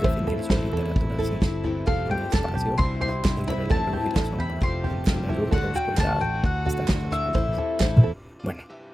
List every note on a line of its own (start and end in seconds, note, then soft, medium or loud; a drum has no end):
0.00 0.50 A2 medium
0.00 2.75 A3 medium
0.00 0.69 E5 loud
0.04 0.25 A1 loud
0.04 1.85 C3 medium
0.04 0.50 E3 medium
0.04 0.49 A3 medium
0.04 0.50 C4 medium
0.04 1.85 E4 medium
0.04 0.50 E4 medium
0.04 0.50 A4 medium
0.04 0.27 C5 loud
0.04 kick loud
0.04 floor tom loud
0.27 0.49 A4 medium
0.27 floor tom medium
0.50 0.71 A1 loud
0.50 1.18 A3 medium
0.50 1.20 C4 medium
0.50 1.19 E4 medium
0.50 1.17 A4 medium
0.50 0.72 C5 medium
0.50 kick loud
0.50 snare loud
0.50 floor tom medium
0.73 0.94 E2 medium
0.73 1.17 A4 medium
0.73 floor tom medium
0.96 1.38 A1 loud
0.96 kick loud
0.96 floor tom medium
1.18 1.39 A3 medium
1.18 1.40 C4 medium
1.18 1.41 E4 medium
1.18 1.41 A4 medium
1.18 1.63 A4 medium
1.18 floor tom medium
1.40 1.84 G1 medium
1.40 1.64 A3 medium
1.40 1.64 C4 medium
1.40 1.64 E4 medium
1.40 1.62 A4 medium
1.40 kick loud
1.40 snare loud
1.40 floor tom medium
1.64 1.86 A3 soft
1.64 1.85 C4 medium
1.64 1.86 E4 medium
1.64 1.87 E4 medium
1.64 1.87 A4 medium
1.64 floor tom medium
1.86 2.08 F1 medium
1.86 2.32 F3 medium
1.86 2.77 F3 medium
1.86 2.31 G3 medium
1.86 2.33 C4 medium
1.86 2.77 G4 medium
1.86 2.32 G4 medium
1.86 2.09 A4 medium
1.86 2.33 A4 medium
1.86 2.10 F5 medium
1.86 kick loud
1.86 floor tom loud
2.10 2.32 F4 medium
2.10 2.34 G5 medium
2.10 floor tom medium
2.32 2.54 F1 loud
2.32 2.77 G3 medium
2.32 2.79 C4 medium
2.32 2.79 G4 medium
2.32 2.55 A4 medium
2.32 2.79 A4 medium
2.32 2.77 A5 loud
2.32 kick loud
2.32 snare loud
2.32 clap medium
2.32 floor tom medium
2.55 2.76 B1 medium
2.55 3.00 G4 medium
2.55 floor tom medium
2.78 3.21 C2 loud
2.78 3.01 C3 medium
2.78 4.59 C3 medium
2.78 3.01 E3 medium
2.78 3.01 G3 medium
2.78 3.69 G3 medium
2.78 3.02 C4 medium
2.78 4.59 E4 medium
2.78 3.01 E4 medium
2.78 3.00 C5 medium
2.78 2.99 C6 loud
2.78 kick loud
2.78 floor tom medium
3.01 3.22 G3 medium
3.01 3.23 C4 medium
3.01 3.24 E4 medium
3.01 3.46 G4 medium
3.01 3.24 C5 medium
3.01 3.47 C6 loud
3.01 floor tom medium
3.24 3.66 C2 medium
3.24 3.47 G3 medium
3.24 3.47 C4 medium
3.24 3.47 E4 medium
3.24 3.46 C5 medium
3.24 kick loud
3.24 snare loud
3.24 clap loud
3.24 floor tom loud
3.47 3.70 G3 soft
3.47 3.69 C4 soft
3.47 3.69 E4 medium
3.47 3.70 E4 medium
3.47 3.70 C5 medium
3.47 3.71 B5 loud
3.47 floor tom loud
3.69 3.91 A1 loud
3.69 4.15 A2 medium
3.69 4.15 E3 medium
3.69 5.50 A3 medium
3.69 4.14 A3 medium
3.69 4.15 C4 medium
3.69 4.16 E4 medium
3.69 3.92 A4 loud
3.69 4.17 A4 medium
3.69 4.39 A5 loud
3.69 kick loud
3.69 floor tom loud
3.93 4.15 G4 medium
3.93 floor tom medium
4.15 4.37 A1 loud
4.15 4.61 A3 medium
4.15 4.61 C4 medium
4.15 4.62 E4 medium
4.15 4.38 A4 medium
4.15 4.62 A4 medium
4.15 kick loud
4.15 snare loud
4.15 clap loud
4.15 floor tom medium
4.38 4.59 E2 medium
4.38 4.83 G4 medium
4.38 4.62 B5 loud
4.38 floor tom medium
4.61 5.03 F1 loud
4.61 4.84 F3 medium
4.61 5.52 F3 medium
4.61 4.84 G3 medium
4.61 4.84 C4 medium
4.61 4.85 F4 medium
4.61 5.52 G4 medium
4.61 4.83 A4 medium
4.61 5.26 C6 loud
4.61 kick loud
4.61 floor tom medium
4.84 5.07 C4 medium
4.84 5.08 F4 medium
4.84 5.29 G4 medium
4.84 5.07 A4 medium
4.84 floor tom medium
5.07 5.49 F1 loud
5.07 5.30 G3 medium
5.07 5.30 C4 medium
5.07 5.30 F4 medium
5.07 5.29 A4 medium
5.07 kick loud
5.07 snare loud
5.07 clap medium
5.07 floor tom medium
5.29 5.53 C4 medium
5.29 5.52 E4 medium
5.29 5.53 F4 medium
5.29 5.52 A4 medium
5.29 floor tom medium
5.51 5.73 D2 loud
5.51 7.32 D3 medium
5.51 5.98 D3 medium
5.51 8.15 A3 medium
5.51 5.96 A3 medium
5.51 5.97 D4 medium
5.51 7.32 F#4 medium
5.51 5.97 F#4 medium
5.51 5.74 A4 loud
5.51 5.99 A4 medium
5.51 5.76 F#5 medium
5.51 kick loud
5.51 floor tom loud
5.75 5.97 F#4 medium
5.75 5.97 G5 loud
5.75 floor tom medium
5.96 6.19 D2 loud
5.96 6.87 A3 medium
5.96 6.66 D4 medium
5.96 6.66 F#4 medium
5.96 6.20 A4 medium
5.96 6.65 A4 medium
5.96 6.21 A5 loud
5.96 kick loud
5.96 snare loud
5.96 clap loud
5.96 floor tom medium
6.20 6.41 A1 medium
6.20 6.65 F#4 medium
6.20 6.44 G5 loud
6.20 floor tom medium
6.43 6.85 D2 loud
6.43 6.87 F#5 medium
6.43 kick loud
6.43 floor tom medium
6.65 6.88 D4 soft
6.65 7.11 F#4 medium
6.65 6.89 F#4 medium
6.65 6.89 A4 medium
6.65 floor tom loud
6.88 7.31 D2 medium
6.88 7.11 A3 medium
6.88 7.12 D4 medium
6.88 7.11 F#4 medium
6.88 7.09 A4 medium
6.88 kick loud
6.88 snare loud
6.88 clap loud
6.88 floor tom medium
7.11 7.34 D4 soft
7.11 7.34 E4 medium
7.11 7.34 F#4 soft
7.11 7.34 A4 medium
7.11 7.99 E5 loud
7.11 floor tom medium
7.33 7.56 A1 loud
7.33 7.80 A2 medium
7.33 8.15 C3 medium
7.33 7.80 E3 medium
7.33 7.77 A3 medium
7.33 7.79 C4 medium
7.33 7.80 E4 medium
7.33 8.15 E4 medium
7.33 7.81 A4 medium
7.33 7.57 C5 loud
7.33 kick loud
7.33 floor tom loud
7.58 7.80 A4 medium
7.58 floor tom medium
7.79 8.01 A1 loud
7.79 8.15 A3 medium
7.79 8.15 C4 medium
7.79 8.15 E4 medium
7.79 8.15 A4 medium
7.79 8.03 C5 medium
7.79 kick loud
7.79 snare loud
7.79 clap loud
7.79 floor tom medium
8.03 8.15 E2 medium
8.03 8.15 A4 medium
8.03 floor tom medium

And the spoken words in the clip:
definir su literatura así. Un espacio entre la luz y la sombra. Entre la luz y la oscuridad están esas sombras. Bueno,